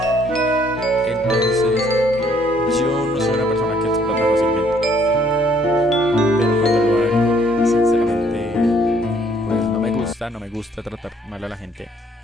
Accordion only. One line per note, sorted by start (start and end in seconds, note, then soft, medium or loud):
0.00 0.11 C#5 medium
0.30 0.74 B4 medium
0.76 1.21 A4 medium
1.26 1.31 E4 medium
1.26 1.36 G4 medium
1.38 1.70 F4 medium
1.74 1.84 G4 medium
1.74 1.79 A4 medium
1.86 2.10 A4 medium
2.11 2.18 A4 soft
2.21 3.13 G#4 medium
3.16 3.23 E4 medium
3.16 3.28 G4 soft
3.28 4.59 E4 medium
4.12 4.76 A4 medium
4.81 5.85 A4 medium
5.89 6.11 D4 medium
6.13 6.36 D4 medium
6.38 6.61 F4 medium
6.63 8.04 F4 medium